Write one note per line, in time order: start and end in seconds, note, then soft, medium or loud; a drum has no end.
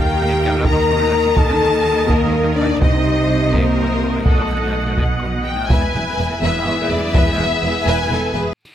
0.00 2.78 D#2 medium
0.00 2.78 D#3 medium
0.00 0.66 G4 medium
0.00 2.82 A#4 soft
0.00 0.62 F5 soft
0.00 0.65 G5 medium
0.00 0.66 G5 medium
0.64 1.37 A#4 medium
0.64 2.81 D#5 medium
0.64 1.36 A#5 medium
0.64 taiko medium
1.35 2.09 A4 loud
1.35 2.10 A5 medium
1.35 taiko medium
2.07 2.57 A#3 medium
2.07 2.57 A#4 medium
2.07 2.58 A#4 medium
2.07 taiko medium
2.55 2.80 D4 medium
2.55 2.81 D5 medium
2.80 4.23 C2 medium
2.80 4.23 C3 medium
2.80 3.53 D#4 medium
2.80 4.23 C5 medium
2.80 3.52 D#5 medium
2.80 4.23 D#5 medium
2.80 3.53 D#5 medium
2.80 taiko medium
3.54 4.26 A#3 medium
3.54 4.26 A#4 medium
3.54 taiko medium
4.24 5.48 B1 soft
4.24 5.48 B2 medium
4.24 4.97 A3 medium
4.24 4.97 A4 soft
4.24 4.99 A4 soft
4.24 5.48 D#5 soft
4.24 5.48 F#5 soft
4.24 taiko medium
4.98 taiko medium
5.45 5.68 G5 medium
5.68 5.79 E1 medium
5.68 5.78 E2 medium
5.68 8.53 E3 medium
5.68 8.53 B3 medium
5.68 8.53 E4 medium
5.68 8.53 B4 medium
5.68 6.39 B4 medium
5.68 5.93 B4 medium
5.68 5.93 E5 medium
5.68 8.53 E5 medium
5.68 6.42 G#5 medium
5.68 taiko medium
5.94 6.03 E1 soft
5.94 6.02 E2 soft
5.94 6.03 B4 soft
5.94 6.03 E5 soft
6.18 6.27 E1 soft
6.18 6.26 E2 soft
6.18 6.27 B4 soft
6.18 6.27 E5 soft
6.41 6.51 E1 medium
6.41 6.49 E2 medium
6.41 7.13 G#4 medium
6.41 6.65 B4 medium
6.41 6.89 E5 medium
6.41 6.65 E5 medium
6.65 6.75 E1 soft
6.65 6.73 E2 soft
6.65 6.75 B4 soft
6.65 6.74 E5 soft
6.89 6.99 E1 soft
6.89 6.97 E2 soft
6.89 6.97 B4 soft
6.89 7.15 D5 medium
6.89 6.98 E5 soft
7.13 7.23 E1 medium
7.13 7.22 E2 medium
7.13 7.85 G#4 medium
7.13 7.37 B4 medium
7.13 7.86 E5 medium
7.13 7.37 E5 medium
7.13 taiko medium
7.38 7.46 E1 soft
7.38 7.46 E2 soft
7.38 7.47 B4 soft
7.38 7.48 E5 soft
7.62 7.71 E1 soft
7.62 7.70 E2 medium
7.62 7.72 B4 soft
7.62 7.71 E5 soft
7.85 7.95 E1 medium
7.85 7.94 E2 medium
7.85 8.11 B4 medium
7.85 8.10 B4 medium
7.85 8.09 E5 medium
7.85 8.34 G#5 medium
8.10 8.19 E1 medium
8.10 8.18 E2 medium
8.10 8.35 A4 medium
8.10 8.20 B4 medium
8.10 8.21 E5 medium
8.33 8.43 E1 soft
8.33 8.41 E2 medium
8.33 8.53 G#4 medium
8.33 8.43 B4 medium
8.33 8.43 E5 medium